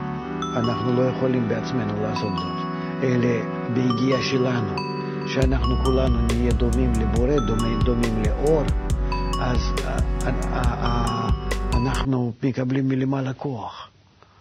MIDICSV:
0, 0, Header, 1, 5, 480
1, 0, Start_track
1, 0, Tempo, 434783
1, 225, Time_signature, 4, 2, 24, 8
1, 13304, End_track
2, 0, Start_track
2, 0, Title_t, "Synth bell"
2, 0, Program_c, 0, 98
2, 465, Note_on_c, 0, 88, 72
2, 693, Note_off_c, 0, 88, 0
2, 708, Note_on_c, 0, 85, 71
2, 1158, Note_off_c, 0, 85, 0
2, 2388, Note_on_c, 0, 83, 70
2, 2615, Note_off_c, 0, 83, 0
2, 2623, Note_on_c, 0, 85, 84
2, 3075, Note_off_c, 0, 85, 0
2, 4309, Note_on_c, 0, 86, 76
2, 4535, Note_off_c, 0, 86, 0
2, 4546, Note_on_c, 0, 85, 84
2, 5223, Note_off_c, 0, 85, 0
2, 5271, Note_on_c, 0, 83, 86
2, 5497, Note_off_c, 0, 83, 0
2, 6227, Note_on_c, 0, 85, 83
2, 6455, Note_off_c, 0, 85, 0
2, 6462, Note_on_c, 0, 86, 88
2, 6915, Note_off_c, 0, 86, 0
2, 8146, Note_on_c, 0, 88, 74
2, 8374, Note_off_c, 0, 88, 0
2, 8388, Note_on_c, 0, 85, 72
2, 8838, Note_off_c, 0, 85, 0
2, 10067, Note_on_c, 0, 83, 66
2, 10294, Note_off_c, 0, 83, 0
2, 10302, Note_on_c, 0, 85, 85
2, 10755, Note_off_c, 0, 85, 0
2, 11987, Note_on_c, 0, 86, 76
2, 12214, Note_off_c, 0, 86, 0
2, 12225, Note_on_c, 0, 85, 81
2, 12902, Note_off_c, 0, 85, 0
2, 12951, Note_on_c, 0, 83, 83
2, 13176, Note_off_c, 0, 83, 0
2, 13304, End_track
3, 0, Start_track
3, 0, Title_t, "Pipe organ"
3, 0, Program_c, 1, 19
3, 0, Note_on_c, 1, 50, 71
3, 0, Note_on_c, 1, 54, 63
3, 0, Note_on_c, 1, 57, 60
3, 0, Note_on_c, 1, 59, 63
3, 0, Note_on_c, 1, 66, 76
3, 181, Note_off_c, 1, 54, 0
3, 188, Note_off_c, 1, 50, 0
3, 206, Note_off_c, 1, 57, 0
3, 225, Note_on_c, 1, 52, 67
3, 225, Note_on_c, 1, 55, 61
3, 225, Note_on_c, 1, 62, 63
3, 2101, Note_off_c, 1, 59, 0
3, 2101, Note_off_c, 1, 66, 0
3, 2126, Note_off_c, 1, 55, 0
3, 2126, Note_off_c, 1, 62, 0
3, 2145, Note_on_c, 1, 61, 63
3, 2145, Note_on_c, 1, 66, 73
3, 2146, Note_on_c, 1, 54, 65
3, 2146, Note_on_c, 1, 59, 60
3, 4027, Note_off_c, 1, 52, 0
3, 4043, Note_off_c, 1, 59, 0
3, 4046, Note_off_c, 1, 61, 0
3, 4065, Note_on_c, 1, 50, 67
3, 4065, Note_on_c, 1, 55, 62
3, 4065, Note_on_c, 1, 59, 64
3, 5964, Note_off_c, 1, 50, 0
3, 5966, Note_off_c, 1, 55, 0
3, 5986, Note_on_c, 1, 50, 67
3, 5986, Note_on_c, 1, 57, 62
3, 7861, Note_off_c, 1, 54, 0
3, 7886, Note_off_c, 1, 50, 0
3, 7886, Note_off_c, 1, 57, 0
3, 7906, Note_on_c, 1, 52, 68
3, 7906, Note_on_c, 1, 55, 61
3, 7906, Note_on_c, 1, 62, 61
3, 9781, Note_off_c, 1, 66, 0
3, 9803, Note_off_c, 1, 52, 0
3, 9806, Note_off_c, 1, 55, 0
3, 9806, Note_off_c, 1, 62, 0
3, 9825, Note_on_c, 1, 52, 70
3, 9825, Note_on_c, 1, 54, 62
3, 9826, Note_on_c, 1, 61, 63
3, 9826, Note_on_c, 1, 66, 73
3, 11726, Note_off_c, 1, 52, 0
3, 11726, Note_off_c, 1, 61, 0
3, 11745, Note_on_c, 1, 50, 67
3, 11745, Note_on_c, 1, 55, 61
3, 13304, Note_off_c, 1, 50, 0
3, 13304, Note_off_c, 1, 54, 0
3, 13304, Note_off_c, 1, 55, 0
3, 13304, Note_off_c, 1, 59, 0
3, 13304, Note_off_c, 1, 66, 0
3, 13304, End_track
4, 0, Start_track
4, 0, Title_t, "808-style bass"
4, 0, Program_c, 2, 38
4, 5986, Note_on_c, 2, 35, 110
4, 6677, Note_off_c, 2, 35, 0
4, 6704, Note_on_c, 2, 35, 101
4, 7166, Note_off_c, 2, 35, 0
4, 7185, Note_on_c, 2, 35, 102
4, 7876, Note_off_c, 2, 35, 0
4, 7906, Note_on_c, 2, 28, 110
4, 8597, Note_off_c, 2, 28, 0
4, 8624, Note_on_c, 2, 28, 105
4, 9086, Note_off_c, 2, 28, 0
4, 9105, Note_on_c, 2, 28, 109
4, 9566, Note_off_c, 2, 28, 0
4, 9587, Note_on_c, 2, 28, 106
4, 9817, Note_off_c, 2, 28, 0
4, 9826, Note_on_c, 2, 30, 111
4, 10517, Note_off_c, 2, 30, 0
4, 10544, Note_on_c, 2, 30, 104
4, 11006, Note_off_c, 2, 30, 0
4, 11024, Note_on_c, 2, 30, 106
4, 11716, Note_off_c, 2, 30, 0
4, 11745, Note_on_c, 2, 31, 112
4, 12206, Note_off_c, 2, 31, 0
4, 12464, Note_on_c, 2, 31, 106
4, 12925, Note_off_c, 2, 31, 0
4, 12944, Note_on_c, 2, 31, 104
4, 13304, Note_off_c, 2, 31, 0
4, 13304, End_track
5, 0, Start_track
5, 0, Title_t, "Drums"
5, 5986, Note_on_c, 9, 36, 103
5, 5986, Note_on_c, 9, 42, 81
5, 6096, Note_off_c, 9, 36, 0
5, 6096, Note_off_c, 9, 42, 0
5, 6463, Note_on_c, 9, 42, 84
5, 6573, Note_off_c, 9, 42, 0
5, 6704, Note_on_c, 9, 36, 80
5, 6815, Note_off_c, 9, 36, 0
5, 6946, Note_on_c, 9, 42, 73
5, 6953, Note_on_c, 9, 38, 113
5, 7057, Note_off_c, 9, 42, 0
5, 7063, Note_off_c, 9, 38, 0
5, 7184, Note_on_c, 9, 42, 73
5, 7185, Note_on_c, 9, 36, 106
5, 7294, Note_off_c, 9, 42, 0
5, 7295, Note_off_c, 9, 36, 0
5, 7427, Note_on_c, 9, 42, 88
5, 7537, Note_off_c, 9, 42, 0
5, 7669, Note_on_c, 9, 42, 62
5, 7779, Note_off_c, 9, 42, 0
5, 7906, Note_on_c, 9, 36, 100
5, 7906, Note_on_c, 9, 42, 84
5, 8016, Note_off_c, 9, 36, 0
5, 8016, Note_off_c, 9, 42, 0
5, 8383, Note_on_c, 9, 42, 82
5, 8493, Note_off_c, 9, 42, 0
5, 8624, Note_on_c, 9, 36, 81
5, 8735, Note_off_c, 9, 36, 0
5, 8866, Note_on_c, 9, 42, 69
5, 8873, Note_on_c, 9, 38, 116
5, 8977, Note_off_c, 9, 42, 0
5, 8983, Note_off_c, 9, 38, 0
5, 9103, Note_on_c, 9, 42, 72
5, 9105, Note_on_c, 9, 36, 106
5, 9214, Note_off_c, 9, 42, 0
5, 9215, Note_off_c, 9, 36, 0
5, 9347, Note_on_c, 9, 42, 84
5, 9458, Note_off_c, 9, 42, 0
5, 9587, Note_on_c, 9, 36, 91
5, 9588, Note_on_c, 9, 42, 62
5, 9697, Note_off_c, 9, 36, 0
5, 9698, Note_off_c, 9, 42, 0
5, 9825, Note_on_c, 9, 42, 81
5, 9826, Note_on_c, 9, 36, 102
5, 9936, Note_off_c, 9, 36, 0
5, 9936, Note_off_c, 9, 42, 0
5, 10303, Note_on_c, 9, 42, 80
5, 10413, Note_off_c, 9, 42, 0
5, 10544, Note_on_c, 9, 36, 80
5, 10655, Note_off_c, 9, 36, 0
5, 10786, Note_on_c, 9, 42, 69
5, 10793, Note_on_c, 9, 38, 119
5, 10897, Note_off_c, 9, 42, 0
5, 10903, Note_off_c, 9, 38, 0
5, 11023, Note_on_c, 9, 42, 75
5, 11024, Note_on_c, 9, 36, 105
5, 11133, Note_off_c, 9, 42, 0
5, 11135, Note_off_c, 9, 36, 0
5, 11267, Note_on_c, 9, 42, 87
5, 11377, Note_off_c, 9, 42, 0
5, 11508, Note_on_c, 9, 42, 61
5, 11619, Note_off_c, 9, 42, 0
5, 11745, Note_on_c, 9, 36, 101
5, 11745, Note_on_c, 9, 42, 80
5, 11855, Note_off_c, 9, 42, 0
5, 11856, Note_off_c, 9, 36, 0
5, 12222, Note_on_c, 9, 42, 81
5, 12333, Note_off_c, 9, 42, 0
5, 12464, Note_on_c, 9, 36, 82
5, 12574, Note_off_c, 9, 36, 0
5, 12706, Note_on_c, 9, 42, 73
5, 12713, Note_on_c, 9, 38, 118
5, 12816, Note_off_c, 9, 42, 0
5, 12823, Note_off_c, 9, 38, 0
5, 12943, Note_on_c, 9, 42, 69
5, 12944, Note_on_c, 9, 36, 100
5, 13054, Note_off_c, 9, 42, 0
5, 13055, Note_off_c, 9, 36, 0
5, 13187, Note_on_c, 9, 42, 87
5, 13297, Note_off_c, 9, 42, 0
5, 13304, End_track
0, 0, End_of_file